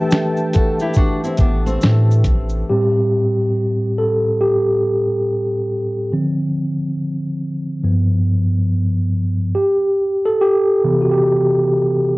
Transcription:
Already playing: tine electric piano E3 A3 D4 G4 B4, analog synth pad A4 E5 G5 A5
0.11 finger snap, snare, shaker
0.37 shaker
0.53 nylon-string guitar F#4 A4, kick, closed hi-hat, shaker
0.79 nylon-string guitar E4 G4, shaker
0.94 nylon-string guitar D4 F#4, kick, shaker
1.24 nylon-string guitar C4 E4, shaker
1.37 sub bass A1, nylon-string guitar B3 D4, kick, closed hi-hat, shaker
1.66 nylon-string guitar A3 C4, shaker
1.81 sub bass A2, finger snap, snare, shaker
2.11 shaker
2.24 sub bass A1, kick, closed hi-hat, shaker
2.49 shaker
2.69 tine electric piano A2 G3 C4 G4
3.98 tine electric piano A4
4.41 tine electric piano G4
6.12 tine electric piano D3 F3 C4
7.84 tine electric piano G2 F3 B3
9.55 tine electric piano G4
10.25 tine electric piano A4
10.41 tine electric piano G4
10.84 tine electric piano C3 E3 B3
11.02 tine electric piano F#4
11.11 tine electric piano G4

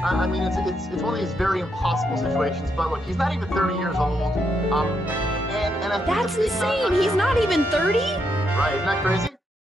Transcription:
Already playing: saxophone section F#3, grand piano A5
0.10 upright bass C2, grand piano F#3 A#3 D#4 G#5, saxophone section C4 D#4 A#4
0.39 grand piano F#5
0.54 upright bass D#2, grand piano G#5
0.95 upright bass F#2, grand piano D#3 A3 C#4, saxophone section C#4 A4 B4
1.39 upright bass G#2
1.72 grand piano A5
1.81 upright bass A#2, saxophone section G#3 C4 A#4, grand piano G#5
1.93 grand piano F#5
2.02 grand piano F5
2.07 grand piano C#3 G#3 C4
2.15 grand piano D#5
2.23 upright bass F2, grand piano C#5
2.35 grand piano F5
2.65 upright bass C#2
3.08 upright bass F2
3.49 upright bass D#2, grand piano F3 F#3 C#4 C#6, saxophone section F#3 D#4
3.78 grand piano A#5
3.92 upright bass A#1, grand piano F#5
4.20 grand piano D#5
4.35 upright bass A1, grand piano F3 G3 C#4 E5, saxophone section G3 C#4 F4 A4
4.63 grand piano A4
4.77 upright bass G1, trombone section E3 G3 C#4, trumpet section A3 E4 G4 C#5
5.05 trombone section A3 C4 E4, trumpet section C4 G4 A4 E5
5.19 upright bass A1, saxophone section A3 C4 F4 G4
5.47 trombone section C4 E4 G4, trumpet section E4 A4 C5 G5
5.61 upright bass E2, trombone section C4 E4 G4, trumpet section E4 A4 C5 G5
5.90 trombone section A3 C4 F4, trumpet section C4 G4 A4 F5
6.05 upright bass F2
6.46 upright bass F#2, trombone section A3 C4 E4, trumpet section C4 G4 A4 E5
6.74 trombone section A3 C4 E4, trumpet section C4 G4 A4 E5, muted upright bass stroke
6.88 upright bass G2, saxophone section D#3 A#3 F4 D5, trombone section G3 A#3 D#4, trumpet section A#3 D4 G4 D#5
7.15 trombone section G3 A#3 F4, trumpet section D#4 A#4 D5 F5
7.32 upright bass D#2
7.74 upright bass F2, saxophone section F3 A3 D#4 G4
8.17 upright bass G2, trombone section A3 C4 D#4, trumpet section C4 G4 A4 D#5
8.45 trombone section A3 D4 F4, trumpet section D4 A4 C5 F5
8.60 upright bass D2, saxophone section D3 C4
8.88 trombone section A3 D4 G4, trumpet section F4 C5 D5 G5
9.03 upright bass A#1, trombone section A3 D4 G4, trumpet section F4 C5 D5 G5

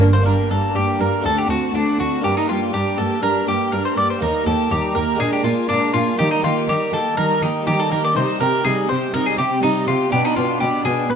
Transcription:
Already playing: double bass section G1, harpsichord G2, cello section G2
0.00 viola section A#3, violin section D4, harpsichord A#4
0.13 harpsichord A#3, mandolin C5
0.21 harpsichord A#3 D4, violin section D4
0.26 cello section G2, harpsichord G2, viola section A#3, mandolin A#4, violin section G5
0.50 harpsichord G2, cello section G2, viola section G3, violin section A#3 A#5, mandolin A4
0.75 harpsichord G2, cello section G2, viola section A#3, violin section D4 G5, mandolin G4
1.00 harpsichord G2, cello section G2, viola section G3, violin section A#3 A#5, mandolin A#4
1.20 harpsichord A3 C4 D4
1.24 harpsichord D2, cello section D2, viola section A3, violin section D4 F#5, mandolin A4
1.38 mandolin G4
1.49 cello section D2, harpsichord D2, viola section C4, violin section F#4 A5, mandolin F#4
1.74 harpsichord D2, cello section D2, viola section A3, violin section D4 F#5, mandolin D4
1.99 cello section D2, harpsichord D2, viola section C4, violin section F#4 A5, mandolin F#4
2.20 harpsichord G2 A#3 D4, cello section G2, violin section D4 A#5, mandolin G4
2.25 viola section G3
2.37 mandolin D#4
2.48 harpsichord G2, cello section G2, viola section A#3, mandolin F4, violin section G4 G5
2.73 harpsichord G2, cello section G2, viola section G3, violin section D4 A#5, mandolin G4
2.98 harpsichord G2, cello section G2, viola section A#3, violin section G4 G5, mandolin A4
3.22 harpsichord G2, cello section G2, viola section G3, violin section D4 A#5, mandolin A#4
3.47 harpsichord G2, cello section G2, viola section A#3, violin section G4 G5, mandolin G4
3.72 harpsichord G2, cello section G2, viola section G3, violin section D4 A#5, mandolin A#4
3.85 mandolin C5
3.96 harpsichord G2, cello section G2, viola section A#3, violin section G4 G5, mandolin D5
4.10 mandolin C5
4.19 harpsichord D#2 A#3 D#4, cello section D#2, viola section G3, violin section D#4 A#5, mandolin A#4
4.46 harpsichord D#2, cello section D#2, viola section A#3, violin section G4 G5, mandolin A4
4.71 harpsichord D#2, cello section D#2, viola section G3, violin section D#4 A#5, mandolin G4
4.95 harpsichord D#2, cello section D#2, viola section A#3, violin section G4 G5, mandolin A#4
5.15 harpsichord G#3 A#3 D4
5.20 harpsichord A#2, cello section A#2, viola section G#3, violin section D4 A#5, mandolin G#4
5.33 mandolin G4
5.44 cello section A#2, harpsichord A#2, viola section A#3, mandolin F4, violin section F4 G#5
5.69 harpsichord A#2, cello section A#2, viola section G#3, mandolin D4, violin section D4 A#5
5.93 harpsichord A#2, cello section A#2, viola section A#3, mandolin F4, violin section F4 G#5
6.16 harpsichord D#3 A#3 D#4, cello section D#3, viola section G3, violin section D#4 A#5, mandolin G4
6.31 mandolin D#4
6.43 harpsichord D#3, cello section D#3, viola section A#3, mandolin F4, violin section G4 G5
6.68 harpsichord D#3, cello section D#3, viola section G3, violin section D#4 A#5, mandolin G4
6.93 harpsichord D#3, cello section D#3, viola section A#3, violin section G4 G5, mandolin A4
7.17 harpsichord D#3, cello section D#3, viola section G3, violin section D#4 A#5, mandolin A#4
7.42 harpsichord D#3, cello section D#3, viola section A#3, mandolin D#4, violin section G4 G5
7.67 cello section D#3, harpsichord D#3, viola section G3, violin section D#4 A#5, mandolin G4
7.80 mandolin A4
7.92 cello section D#3, harpsichord D#3, viola section A#3, violin section G4 G5, mandolin A#4
8.04 mandolin D5
8.13 cello section C3, harpsichord C3 C4 D#4, viola section G3, violin section D#4 D#5, mandolin C5
8.40 harpsichord C3, cello section C3, viola section C4, violin section G4 G5, mandolin A#4
8.65 harpsichord C3, cello section C3, viola section G3, violin section D#4 D#5, mandolin G#4
8.89 harpsichord C3, cello section C3, viola section C4, violin section G4 G5, mandolin C5
9.14 cello section C3, harpsichord C3, viola section G3, violin section D#4 D#5, mandolin A#4
9.26 mandolin G#4
9.38 cello section C3, harpsichord C3, viola section C4, mandolin G4, violin section G4 G5
9.62 cello section C3, harpsichord C3, viola section G3, mandolin D#4, violin section D#4 D#5
9.88 cello section C3, harpsichord C3, viola section C4, mandolin F4, violin section G4 G5
10.10 cello section B2, harpsichord B2 D4, viola section B3, violin section D4 B5, mandolin G4
10.25 mandolin D#4
10.36 harpsichord B2, cello section B2, violin section B3 G5, viola section D4, mandolin F4
10.60 harpsichord B2, cello section B2, viola section B3, violin section D4 B5, mandolin G4
10.85 harpsichord B2, cello section B2, violin section B3 G5, viola section D4, mandolin G#4
11.10 harpsichord B2, cello section B2, viola section B3, violin section D4 B5, mandolin B4

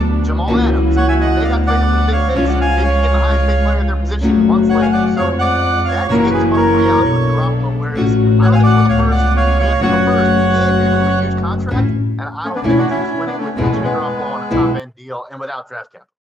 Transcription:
Already playing: double bass D2, string section B3 D4 F#4
0.47 double bass C#2, nylon-string guitar C#3 E3 A#3 C#4 F#4, string section A#3 E4 F#4
0.96 bandoneon C#5 F#5
1.08 bandoneon E5 G#5
1.21 bandoneon D#5 F#5
1.41 double bass D2, string section B3 D4 F#4, bandoneon D5 F5
1.67 bandoneon D5 F#5
2.12 bandoneon C#5 F5
2.33 double bass C#2, nylon-string guitar C#3 F3 G#3 C#4, string section G#3 C#4 F4, bandoneon C#5 F5
2.38 nylon-string guitar F4
2.48 bandoneon D5 F#5
2.61 bandoneon F5 G#5
2.83 bandoneon C#5 F5
4.21 double bass F#1, nylon-string guitar C#3 F#3 A3 C#4 F#4, string section A3 C#4 F#4
4.69 bandoneon C#5 F#5
4.81 bandoneon F5 G#5
4.92 bandoneon D5 F#5
5.15 double bass F2, string section C#3 F3 G#3, bandoneon C#5 F5
5.39 bandoneon D5 F#5
5.84 bandoneon C#5 F5
6.08 double bass F#1, nylon-string guitar C#3 E3 A#3 C#4, string section A#3 E4 F#4, bandoneon A#4 C#5
6.12 nylon-string guitar F#4
6.19 bandoneon F#4 A#4
6.31 bandoneon G#4 B4
6.54 bandoneon A#4 C#5
7.01 double bass B1, string section B3 D4 A4
7.95 double bass A1, string section A3 C#4 F#4, nylon-string guitar A3 C#4 F#4
8.42 bandoneon C#5 F#5
8.53 bandoneon F5 G#5
8.64 bandoneon D5 F#5
8.87 double bass C#2, string section B3 C#4 F4, bandoneon C#5 F5
9.11 bandoneon D5 F#5
9.37 bandoneon C#5 F5
9.59 bandoneon C#5 F5
9.80 double bass F#1, nylon-string guitar C#3 F#3 A3 C#4 F#4, string section A3 C#4 F#4, bandoneon C#5 F#5
11.70 double bass A1, nylon-string guitar E3 A3 C#4 E4
12.45 bandoneon A3 C#4
12.55 bandoneon B3 D4
12.63 double bass E1, nylon-string guitar E3 A3 C#4 E4, bandoneon C#4
12.68 bandoneon E4
12.78 bandoneon D4 F#4
12.89 bandoneon C#4 E4
13.26 bandoneon B3 D4
13.38 bandoneon A3 C#4
13.56 double bass E2, nylon-string guitar B2 E3 G#3 B3 E4, bandoneon G#3
13.62 bandoneon B3
13.71 bandoneon A3 C#4
13.82 bandoneon G#3 B3
14.50 double bass B1, nylon-string guitar B2 E3 G#3 B3 E4

